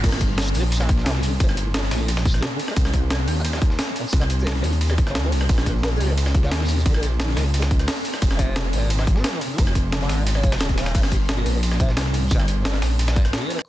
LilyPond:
<<
  \new Staff \with { instrumentName = "Detuned saw bass" } { \clef bass \time 4/4 \key g \phrygian \tempo 4 = 176 g,,4. bes,,4. c,4 | g,,4. bes,,4. r4 | c,4. ees,4. r4 | c,4. ees,4 g,,8 d,8 c,8 |
bes,,4. des,4. ees,4 | bes,,4. des,4. r4 | f,,4. aes,,4. r4 | f,,4. aes,,4 f,,8 ees,,4 |
g,,4. bes,,4. c,4 | g,,4. bes,,4. r4 | }
  \new DrumStaff \with { instrumentName = "Drums" } \drummode { \time 4/4 <cymc hh bd cymr>16 <ss sn>16 <hh bd>8 <hh cymr sn>8 <hh hho>8 <hh cymr>16 <ss sn>16 <hh bd>16 sn16 <hh cymr sn>16 sn16 <hh hho>8 | <hh bd cymr>16 ss16 hh8 <hh cymr sn>16 sn16 <hh hho sn>8 <hh cymr>16 <hh ss sn>16 <hh bd>16 <hh ss>16 <hh cymr sn>8 <hh hho>16 <ss sn>16 | <hh bd cymr>16 <ss sn>16 <hh bd>8 <hh cymr sn>8 <hh hho>8 <hh cymr>16 <ss sn>16 <hh bd>16 sn16 <hh cymr sn>16 sn16 <hh hho>8 | <hh bd cymr>16 ss16 hh8 <hh cymr sn>16 sn16 <hh hho>16 hh16 <hh cymr>16 ss16 <hh bd>16 <ss sn>16 <hh cymr sn>8 <hh hho>16 ss16 |
<hh bd cymr>16 <ss sn>16 <hh bd>8 <hh cymr sn>8 <hh hho>8 <hh cymr>16 <ss sn>16 <hh bd>16 sn16 <hh cymr sn>16 sn16 <hh hho>8 | <hh bd cymr>16 ss16 hh8 <hh cymr sn>16 sn16 <hh hho sn>8 <hh cymr>16 <hh ss sn>16 <hh bd>16 <hh ss>16 <hh cymr sn>8 <hh hho>16 <ss sn>16 | <hh bd cymr>16 <ss sn>16 <hh bd>8 <hh cymr sn>8 <hh hho>8 <hh cymr>16 <ss sn>16 <hh bd>16 sn16 <hh cymr sn>16 sn16 <hh hho>8 | <hh bd cymr>16 ss16 <hh bd>8 <hh cymr sn>16 sn16 <hh hho sn>8 <hh cymr>16 ss16 <hh bd>16 <hh ss sn>16 <hh cymr sn>16 <hh bd>16 <hh hho sn>16 <hh ss sn>16 |
<cymc hh bd cymr>16 <ss sn>16 <hh bd>8 <hh cymr sn>8 <hh hho>8 <hh cymr>16 <ss sn>16 <hh bd>16 sn16 <hh cymr sn>16 sn16 <hh hho>8 | <hh bd cymr>16 ss16 hh8 <hh cymr sn>16 sn16 <hh hho sn>8 <hh cymr>16 <hh ss sn>16 <hh bd>16 <hh ss>16 <hh cymr sn>8 <hh hho>8 | }
>>